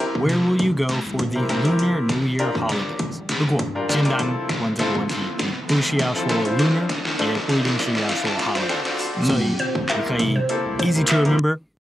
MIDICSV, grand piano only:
0, 0, Header, 1, 2, 480
1, 0, Start_track
1, 0, Tempo, 600000
1, 1675, Time_signature, 4, 2, 24, 8
1, 9115, End_track
2, 0, Start_track
2, 0, Title_t, "Grand piano"
2, 0, Program_c, 0, 0
2, 0, Note_on_c, 0, 60, 86
2, 0, Note_on_c, 0, 64, 80
2, 0, Note_on_c, 0, 67, 81
2, 0, Note_on_c, 0, 70, 98
2, 540, Note_off_c, 0, 60, 0
2, 541, Note_off_c, 0, 64, 0
2, 542, Note_off_c, 0, 67, 0
2, 542, Note_off_c, 0, 70, 0
2, 1080, Note_on_c, 0, 60, 85
2, 1082, Note_on_c, 0, 64, 75
2, 1083, Note_on_c, 0, 67, 76
2, 1084, Note_on_c, 0, 70, 97
2, 1145, Note_off_c, 0, 60, 0
2, 1146, Note_off_c, 0, 64, 0
2, 1146, Note_off_c, 0, 67, 0
2, 1147, Note_off_c, 0, 70, 0
2, 1193, Note_on_c, 0, 60, 91
2, 1195, Note_on_c, 0, 64, 83
2, 1196, Note_on_c, 0, 67, 83
2, 1197, Note_on_c, 0, 70, 101
2, 1266, Note_off_c, 0, 60, 0
2, 1267, Note_off_c, 0, 64, 0
2, 1267, Note_off_c, 0, 67, 0
2, 1268, Note_off_c, 0, 70, 0
2, 1320, Note_on_c, 0, 60, 81
2, 1322, Note_on_c, 0, 64, 78
2, 1323, Note_on_c, 0, 67, 80
2, 1325, Note_on_c, 0, 70, 94
2, 1655, Note_off_c, 0, 60, 0
2, 1655, Note_off_c, 0, 64, 0
2, 1656, Note_off_c, 0, 67, 0
2, 1657, Note_off_c, 0, 70, 0
2, 1913, Note_on_c, 0, 62, 88
2, 1915, Note_on_c, 0, 65, 83
2, 1916, Note_on_c, 0, 67, 85
2, 1917, Note_on_c, 0, 70, 99
2, 2461, Note_off_c, 0, 62, 0
2, 2461, Note_off_c, 0, 65, 0
2, 2462, Note_off_c, 0, 67, 0
2, 2463, Note_off_c, 0, 70, 0
2, 3000, Note_on_c, 0, 62, 86
2, 3002, Note_on_c, 0, 65, 82
2, 3003, Note_on_c, 0, 67, 81
2, 3005, Note_on_c, 0, 70, 98
2, 3065, Note_off_c, 0, 62, 0
2, 3066, Note_off_c, 0, 65, 0
2, 3066, Note_off_c, 0, 67, 0
2, 3067, Note_off_c, 0, 70, 0
2, 3113, Note_on_c, 0, 62, 96
2, 3115, Note_on_c, 0, 65, 86
2, 3115, Note_on_c, 0, 67, 87
2, 3117, Note_on_c, 0, 70, 102
2, 3186, Note_off_c, 0, 62, 0
2, 3187, Note_off_c, 0, 65, 0
2, 3187, Note_off_c, 0, 67, 0
2, 3188, Note_off_c, 0, 70, 0
2, 3240, Note_on_c, 0, 62, 86
2, 3242, Note_on_c, 0, 65, 80
2, 3243, Note_on_c, 0, 67, 80
2, 3244, Note_on_c, 0, 70, 99
2, 3343, Note_off_c, 0, 65, 0
2, 3352, Note_on_c, 0, 60, 91
2, 3354, Note_off_c, 0, 62, 0
2, 3354, Note_on_c, 0, 64, 83
2, 3355, Note_off_c, 0, 67, 0
2, 3355, Note_on_c, 0, 65, 83
2, 3356, Note_off_c, 0, 70, 0
2, 3357, Note_on_c, 0, 69, 99
2, 3743, Note_off_c, 0, 60, 0
2, 3744, Note_off_c, 0, 64, 0
2, 3745, Note_off_c, 0, 65, 0
2, 3746, Note_off_c, 0, 69, 0
2, 3834, Note_on_c, 0, 60, 90
2, 3836, Note_on_c, 0, 64, 84
2, 3837, Note_on_c, 0, 65, 86
2, 3838, Note_on_c, 0, 69, 103
2, 4381, Note_off_c, 0, 60, 0
2, 4382, Note_off_c, 0, 64, 0
2, 4382, Note_off_c, 0, 65, 0
2, 4383, Note_off_c, 0, 69, 0
2, 4921, Note_on_c, 0, 60, 88
2, 4922, Note_on_c, 0, 64, 82
2, 4924, Note_on_c, 0, 65, 86
2, 4925, Note_on_c, 0, 69, 99
2, 4985, Note_off_c, 0, 60, 0
2, 4986, Note_off_c, 0, 64, 0
2, 4987, Note_off_c, 0, 65, 0
2, 4987, Note_off_c, 0, 69, 0
2, 5034, Note_on_c, 0, 60, 99
2, 5035, Note_on_c, 0, 64, 89
2, 5037, Note_on_c, 0, 65, 89
2, 5039, Note_on_c, 0, 69, 109
2, 5106, Note_off_c, 0, 60, 0
2, 5107, Note_off_c, 0, 64, 0
2, 5108, Note_off_c, 0, 65, 0
2, 5109, Note_off_c, 0, 69, 0
2, 5162, Note_on_c, 0, 60, 90
2, 5163, Note_on_c, 0, 64, 79
2, 5165, Note_on_c, 0, 65, 80
2, 5166, Note_on_c, 0, 72, 95
2, 5495, Note_off_c, 0, 60, 0
2, 5496, Note_off_c, 0, 64, 0
2, 5497, Note_off_c, 0, 65, 0
2, 5497, Note_off_c, 0, 72, 0
2, 5754, Note_on_c, 0, 60, 93
2, 5756, Note_on_c, 0, 62, 83
2, 5756, Note_on_c, 0, 65, 86
2, 5758, Note_on_c, 0, 69, 104
2, 6236, Note_on_c, 0, 74, 74
2, 6301, Note_off_c, 0, 60, 0
2, 6302, Note_off_c, 0, 62, 0
2, 6302, Note_off_c, 0, 65, 0
2, 6303, Note_off_c, 0, 69, 0
2, 6459, Note_off_c, 0, 74, 0
2, 6476, Note_on_c, 0, 77, 75
2, 6594, Note_off_c, 0, 77, 0
2, 6604, Note_on_c, 0, 81, 78
2, 6708, Note_off_c, 0, 81, 0
2, 6717, Note_on_c, 0, 77, 75
2, 6842, Note_on_c, 0, 60, 92
2, 6843, Note_on_c, 0, 62, 83
2, 6845, Note_on_c, 0, 65, 87
2, 6846, Note_on_c, 0, 72, 101
2, 6906, Note_off_c, 0, 60, 0
2, 6906, Note_off_c, 0, 62, 0
2, 6907, Note_off_c, 0, 65, 0
2, 6908, Note_off_c, 0, 72, 0
2, 6939, Note_off_c, 0, 77, 0
2, 6955, Note_on_c, 0, 60, 101
2, 6957, Note_on_c, 0, 62, 88
2, 6958, Note_on_c, 0, 65, 89
2, 6958, Note_on_c, 0, 79, 77
2, 6959, Note_on_c, 0, 69, 106
2, 7027, Note_off_c, 0, 60, 0
2, 7028, Note_off_c, 0, 62, 0
2, 7029, Note_off_c, 0, 65, 0
2, 7029, Note_off_c, 0, 69, 0
2, 7075, Note_off_c, 0, 79, 0
2, 7083, Note_on_c, 0, 60, 92
2, 7084, Note_on_c, 0, 62, 82
2, 7084, Note_on_c, 0, 81, 73
2, 7085, Note_on_c, 0, 65, 83
2, 7087, Note_on_c, 0, 69, 96
2, 7188, Note_off_c, 0, 81, 0
2, 7196, Note_on_c, 0, 84, 79
2, 7416, Note_off_c, 0, 60, 0
2, 7416, Note_off_c, 0, 62, 0
2, 7417, Note_off_c, 0, 65, 0
2, 7418, Note_off_c, 0, 69, 0
2, 7419, Note_off_c, 0, 84, 0
2, 7915, Note_on_c, 0, 58, 85
2, 7916, Note_on_c, 0, 60, 81
2, 7917, Note_on_c, 0, 64, 79
2, 7918, Note_on_c, 0, 67, 77
2, 7919, Note_on_c, 0, 70, 96
2, 8188, Note_off_c, 0, 58, 0
2, 8189, Note_off_c, 0, 60, 0
2, 8189, Note_off_c, 0, 64, 0
2, 8190, Note_off_c, 0, 67, 0
2, 8190, Note_off_c, 0, 70, 0
2, 8395, Note_on_c, 0, 58, 77
2, 8396, Note_on_c, 0, 60, 68
2, 8397, Note_on_c, 0, 64, 72
2, 8398, Note_on_c, 0, 67, 67
2, 8399, Note_on_c, 0, 69, 86
2, 8601, Note_off_c, 0, 58, 0
2, 8601, Note_off_c, 0, 60, 0
2, 8601, Note_off_c, 0, 64, 0
2, 8602, Note_off_c, 0, 67, 0
2, 8602, Note_off_c, 0, 69, 0
2, 8762, Note_on_c, 0, 58, 75
2, 8763, Note_on_c, 0, 60, 68
2, 8763, Note_on_c, 0, 64, 71
2, 8764, Note_on_c, 0, 67, 71
2, 8766, Note_on_c, 0, 70, 83
2, 8891, Note_off_c, 0, 58, 0
2, 8892, Note_off_c, 0, 60, 0
2, 8892, Note_off_c, 0, 64, 0
2, 8893, Note_off_c, 0, 67, 0
2, 8893, Note_off_c, 0, 70, 0
2, 9001, Note_on_c, 0, 58, 81
2, 9003, Note_on_c, 0, 60, 72
2, 9003, Note_on_c, 0, 64, 74
2, 9004, Note_on_c, 0, 67, 71
2, 9005, Note_on_c, 0, 70, 88
2, 9115, Note_off_c, 0, 58, 0
2, 9115, Note_off_c, 0, 60, 0
2, 9115, Note_off_c, 0, 64, 0
2, 9115, Note_off_c, 0, 67, 0
2, 9115, Note_off_c, 0, 70, 0
2, 9115, End_track
0, 0, End_of_file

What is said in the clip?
Where will you go for the Lunar New Year holidays？不过简单问这个问题，你不需要说 lunar，也不一定需要说 holidays，嗯。所以你可以 easy to remember。